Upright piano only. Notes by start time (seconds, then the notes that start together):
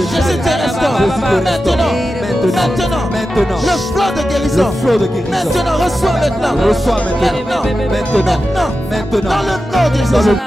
Already playing: B4
0.18 D5
0.45 E5
1.25 C#5
1.51 C#5
1.78 E5
2.30 C#5
2.83 B4
3.36 A4
3.63 B4
4.17 C#5
5.50 B4
5.78 B4
6.05 E5
6.58 C#5
7.12 B4
7.65 G#4
7.91 B4
8.42 C#5
9.74 D5
10.00 D5
10.27 F#5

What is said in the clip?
Jésus restaure. Jésus te restaure. Maintenant. Maintenant. Maintenant. Le flot de guérison. Maintenant. Reçois maintenant. Reçois maintenant. Maintenant. Maintenant. Dans le nom de Dans le Jésus.